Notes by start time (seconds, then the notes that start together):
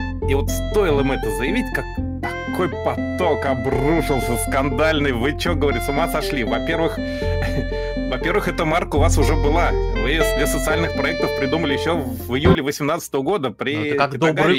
Already playing: F1 C4
0.00 A5
0.22 F1 A4
0.47 C4 E5
0.72 A4
0.97 C4 G5
1.23 A4 A5
1.47 C4
1.72 F4 A5
1.97 F1 C4
2.23 F4 C5
2.47 C4
2.72 A4 E5
2.97 C4 E5
3.22 A4
3.47 C4
3.71 F1 A4 F5
3.97 C4
4.22 A4
4.47 C4
4.71 A4
4.96 C4
5.21 F4
5.46 F1 C4
5.71 F4 F5
5.96 C4
6.21 G4 D5
6.47 C4 E5
6.72 A4
6.97 C4 D5
7.22 F1 A4
7.46 C4
7.71 A4 D5
7.96 C4
8.21 A4 C5
8.47 C4
8.71 F4
8.96 F1 C4
9.21 F4 A#4
9.46 C4
9.71 G4
9.95 C4 C5
10.20 A4 E5
10.45 C4
10.70 F1 A4 D5
10.95 C4
11.20 A4
11.45 C4
11.69 A4
11.94 C4
12.20 F4
12.44 F1 C4 C5, frame drum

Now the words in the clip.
и вот стоило им это заявить, как такой поток обрушился скандальный. Вы что, говорит, с ума сошли? Во-первых, во-первых, эта марка у вас уже была. Вы для социальных проектов придумали еще в июле 2018 года при ну, это как добрый